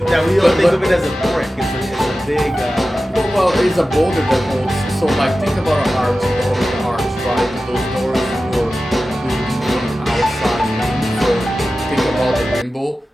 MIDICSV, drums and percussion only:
0, 0, Header, 1, 2, 480
1, 0, Start_track
1, 0, Key_signature, 1, "major"
1, 0, Tempo, 383632
1, 1057, Time_signature, 4, 2, 24, 8
1, 15786, End_track
2, 0, Start_track
2, 0, Title_t, "Drums"
2, 91, Note_on_c, 9, 42, 67
2, 98, Note_on_c, 9, 36, 88
2, 216, Note_off_c, 9, 42, 0
2, 223, Note_off_c, 9, 36, 0
2, 337, Note_on_c, 9, 42, 49
2, 462, Note_off_c, 9, 42, 0
2, 468, Note_on_c, 9, 38, 30
2, 579, Note_on_c, 9, 42, 68
2, 580, Note_on_c, 9, 36, 96
2, 585, Note_off_c, 9, 38, 0
2, 585, Note_on_c, 9, 38, 93
2, 704, Note_off_c, 9, 42, 0
2, 705, Note_off_c, 9, 36, 0
2, 710, Note_off_c, 9, 38, 0
2, 821, Note_on_c, 9, 42, 57
2, 946, Note_off_c, 9, 42, 0
2, 1059, Note_on_c, 9, 42, 80
2, 1060, Note_on_c, 9, 36, 115
2, 1185, Note_off_c, 9, 36, 0
2, 1185, Note_off_c, 9, 42, 0
2, 1295, Note_on_c, 9, 42, 58
2, 1420, Note_off_c, 9, 42, 0
2, 1540, Note_on_c, 9, 36, 110
2, 1544, Note_on_c, 9, 42, 78
2, 1550, Note_on_c, 9, 38, 99
2, 1666, Note_off_c, 9, 36, 0
2, 1669, Note_off_c, 9, 42, 0
2, 1675, Note_off_c, 9, 38, 0
2, 1787, Note_on_c, 9, 42, 66
2, 1912, Note_off_c, 9, 42, 0
2, 2017, Note_on_c, 9, 42, 70
2, 2021, Note_on_c, 9, 36, 87
2, 2143, Note_off_c, 9, 42, 0
2, 2146, Note_off_c, 9, 36, 0
2, 2263, Note_on_c, 9, 42, 59
2, 2388, Note_off_c, 9, 42, 0
2, 2388, Note_on_c, 9, 38, 30
2, 2497, Note_on_c, 9, 42, 74
2, 2499, Note_on_c, 9, 36, 94
2, 2504, Note_off_c, 9, 38, 0
2, 2504, Note_on_c, 9, 38, 90
2, 2623, Note_off_c, 9, 42, 0
2, 2624, Note_off_c, 9, 36, 0
2, 2629, Note_off_c, 9, 38, 0
2, 2738, Note_on_c, 9, 42, 62
2, 2864, Note_off_c, 9, 42, 0
2, 2979, Note_on_c, 9, 42, 83
2, 2980, Note_on_c, 9, 36, 110
2, 3104, Note_off_c, 9, 42, 0
2, 3105, Note_off_c, 9, 36, 0
2, 3219, Note_on_c, 9, 42, 56
2, 3344, Note_off_c, 9, 42, 0
2, 3465, Note_on_c, 9, 36, 103
2, 3465, Note_on_c, 9, 42, 75
2, 3471, Note_on_c, 9, 38, 100
2, 3590, Note_off_c, 9, 36, 0
2, 3590, Note_off_c, 9, 42, 0
2, 3596, Note_off_c, 9, 38, 0
2, 3716, Note_on_c, 9, 42, 64
2, 3841, Note_off_c, 9, 42, 0
2, 3949, Note_on_c, 9, 36, 89
2, 3950, Note_on_c, 9, 42, 70
2, 4074, Note_off_c, 9, 36, 0
2, 4076, Note_off_c, 9, 42, 0
2, 4196, Note_on_c, 9, 42, 56
2, 4321, Note_off_c, 9, 42, 0
2, 4322, Note_on_c, 9, 38, 32
2, 4430, Note_on_c, 9, 36, 93
2, 4439, Note_on_c, 9, 42, 66
2, 4445, Note_off_c, 9, 38, 0
2, 4445, Note_on_c, 9, 38, 92
2, 4555, Note_off_c, 9, 36, 0
2, 4564, Note_off_c, 9, 42, 0
2, 4570, Note_off_c, 9, 38, 0
2, 4676, Note_on_c, 9, 42, 57
2, 4801, Note_off_c, 9, 42, 0
2, 4910, Note_on_c, 9, 36, 106
2, 4914, Note_on_c, 9, 42, 75
2, 5036, Note_off_c, 9, 36, 0
2, 5040, Note_off_c, 9, 42, 0
2, 5159, Note_on_c, 9, 42, 56
2, 5284, Note_off_c, 9, 42, 0
2, 5393, Note_on_c, 9, 36, 108
2, 5395, Note_on_c, 9, 42, 80
2, 5401, Note_on_c, 9, 38, 105
2, 5518, Note_off_c, 9, 36, 0
2, 5520, Note_off_c, 9, 42, 0
2, 5526, Note_off_c, 9, 38, 0
2, 5630, Note_on_c, 9, 42, 59
2, 5755, Note_off_c, 9, 42, 0
2, 5870, Note_on_c, 9, 42, 70
2, 5874, Note_on_c, 9, 36, 90
2, 5995, Note_off_c, 9, 42, 0
2, 5999, Note_off_c, 9, 36, 0
2, 6115, Note_on_c, 9, 42, 56
2, 6240, Note_off_c, 9, 42, 0
2, 6357, Note_on_c, 9, 36, 99
2, 6363, Note_on_c, 9, 42, 72
2, 6369, Note_on_c, 9, 38, 91
2, 6482, Note_off_c, 9, 36, 0
2, 6488, Note_off_c, 9, 42, 0
2, 6495, Note_off_c, 9, 38, 0
2, 6601, Note_on_c, 9, 42, 59
2, 6726, Note_off_c, 9, 42, 0
2, 6836, Note_on_c, 9, 36, 110
2, 6836, Note_on_c, 9, 42, 84
2, 6961, Note_off_c, 9, 42, 0
2, 6962, Note_off_c, 9, 36, 0
2, 7075, Note_on_c, 9, 42, 60
2, 7200, Note_off_c, 9, 42, 0
2, 7314, Note_on_c, 9, 36, 106
2, 7317, Note_on_c, 9, 42, 87
2, 7323, Note_on_c, 9, 38, 101
2, 7439, Note_off_c, 9, 36, 0
2, 7442, Note_off_c, 9, 42, 0
2, 7448, Note_off_c, 9, 38, 0
2, 7553, Note_on_c, 9, 42, 58
2, 7678, Note_off_c, 9, 42, 0
2, 7787, Note_on_c, 9, 42, 74
2, 7792, Note_on_c, 9, 36, 88
2, 7913, Note_off_c, 9, 42, 0
2, 7917, Note_off_c, 9, 36, 0
2, 8021, Note_on_c, 9, 42, 57
2, 8146, Note_off_c, 9, 42, 0
2, 8161, Note_on_c, 9, 38, 30
2, 8267, Note_on_c, 9, 42, 70
2, 8268, Note_on_c, 9, 36, 93
2, 8273, Note_off_c, 9, 38, 0
2, 8273, Note_on_c, 9, 38, 95
2, 8392, Note_off_c, 9, 42, 0
2, 8393, Note_off_c, 9, 36, 0
2, 8398, Note_off_c, 9, 38, 0
2, 8501, Note_on_c, 9, 42, 52
2, 8626, Note_off_c, 9, 42, 0
2, 8735, Note_on_c, 9, 42, 82
2, 8745, Note_on_c, 9, 36, 105
2, 8860, Note_off_c, 9, 42, 0
2, 8870, Note_off_c, 9, 36, 0
2, 8988, Note_on_c, 9, 42, 51
2, 9113, Note_off_c, 9, 42, 0
2, 9218, Note_on_c, 9, 42, 69
2, 9224, Note_on_c, 9, 38, 105
2, 9228, Note_on_c, 9, 36, 103
2, 9343, Note_off_c, 9, 42, 0
2, 9350, Note_off_c, 9, 38, 0
2, 9353, Note_off_c, 9, 36, 0
2, 9466, Note_on_c, 9, 42, 58
2, 9591, Note_off_c, 9, 42, 0
2, 9711, Note_on_c, 9, 42, 66
2, 9712, Note_on_c, 9, 36, 89
2, 9836, Note_off_c, 9, 42, 0
2, 9837, Note_off_c, 9, 36, 0
2, 9956, Note_on_c, 9, 42, 57
2, 10081, Note_off_c, 9, 42, 0
2, 10192, Note_on_c, 9, 36, 99
2, 10192, Note_on_c, 9, 42, 67
2, 10198, Note_on_c, 9, 38, 91
2, 10317, Note_off_c, 9, 42, 0
2, 10318, Note_off_c, 9, 36, 0
2, 10323, Note_off_c, 9, 38, 0
2, 10434, Note_on_c, 9, 42, 58
2, 10559, Note_off_c, 9, 42, 0
2, 10665, Note_on_c, 9, 42, 79
2, 10672, Note_on_c, 9, 36, 105
2, 10790, Note_off_c, 9, 42, 0
2, 10797, Note_off_c, 9, 36, 0
2, 10917, Note_on_c, 9, 42, 59
2, 11042, Note_off_c, 9, 42, 0
2, 11153, Note_on_c, 9, 36, 105
2, 11153, Note_on_c, 9, 42, 81
2, 11159, Note_on_c, 9, 38, 107
2, 11278, Note_off_c, 9, 36, 0
2, 11278, Note_off_c, 9, 42, 0
2, 11284, Note_off_c, 9, 38, 0
2, 11397, Note_on_c, 9, 42, 65
2, 11522, Note_off_c, 9, 42, 0
2, 11628, Note_on_c, 9, 42, 63
2, 11633, Note_on_c, 9, 36, 87
2, 11753, Note_off_c, 9, 42, 0
2, 11758, Note_off_c, 9, 36, 0
2, 11878, Note_on_c, 9, 42, 58
2, 12003, Note_off_c, 9, 42, 0
2, 12009, Note_on_c, 9, 38, 30
2, 12112, Note_on_c, 9, 36, 95
2, 12112, Note_on_c, 9, 42, 76
2, 12118, Note_off_c, 9, 38, 0
2, 12118, Note_on_c, 9, 38, 90
2, 12237, Note_off_c, 9, 36, 0
2, 12237, Note_off_c, 9, 42, 0
2, 12243, Note_off_c, 9, 38, 0
2, 12358, Note_on_c, 9, 42, 55
2, 12483, Note_off_c, 9, 42, 0
2, 12589, Note_on_c, 9, 36, 110
2, 12591, Note_on_c, 9, 49, 103
2, 12714, Note_off_c, 9, 36, 0
2, 12716, Note_off_c, 9, 49, 0
2, 12830, Note_on_c, 9, 42, 64
2, 12955, Note_off_c, 9, 42, 0
2, 13062, Note_on_c, 9, 36, 108
2, 13066, Note_on_c, 9, 42, 86
2, 13073, Note_on_c, 9, 38, 108
2, 13188, Note_off_c, 9, 36, 0
2, 13191, Note_off_c, 9, 42, 0
2, 13198, Note_off_c, 9, 38, 0
2, 13306, Note_on_c, 9, 42, 71
2, 13431, Note_off_c, 9, 42, 0
2, 13531, Note_on_c, 9, 42, 75
2, 13537, Note_on_c, 9, 36, 101
2, 13656, Note_off_c, 9, 42, 0
2, 13662, Note_off_c, 9, 36, 0
2, 13784, Note_on_c, 9, 42, 65
2, 13909, Note_off_c, 9, 42, 0
2, 14019, Note_on_c, 9, 36, 101
2, 14021, Note_on_c, 9, 42, 82
2, 14027, Note_on_c, 9, 38, 101
2, 14144, Note_off_c, 9, 36, 0
2, 14146, Note_off_c, 9, 42, 0
2, 14152, Note_off_c, 9, 38, 0
2, 14266, Note_on_c, 9, 42, 67
2, 14392, Note_off_c, 9, 42, 0
2, 14499, Note_on_c, 9, 36, 116
2, 14501, Note_on_c, 9, 42, 95
2, 14624, Note_off_c, 9, 36, 0
2, 14626, Note_off_c, 9, 42, 0
2, 14737, Note_on_c, 9, 42, 66
2, 14862, Note_off_c, 9, 42, 0
2, 14978, Note_on_c, 9, 36, 108
2, 14979, Note_on_c, 9, 42, 90
2, 14985, Note_on_c, 9, 38, 114
2, 15103, Note_off_c, 9, 36, 0
2, 15104, Note_off_c, 9, 42, 0
2, 15111, Note_off_c, 9, 38, 0
2, 15221, Note_on_c, 9, 42, 71
2, 15346, Note_off_c, 9, 42, 0
2, 15457, Note_on_c, 9, 36, 96
2, 15458, Note_on_c, 9, 42, 83
2, 15582, Note_off_c, 9, 36, 0
2, 15583, Note_off_c, 9, 42, 0
2, 15694, Note_on_c, 9, 42, 62
2, 15786, Note_off_c, 9, 42, 0
2, 15786, End_track
0, 0, End_of_file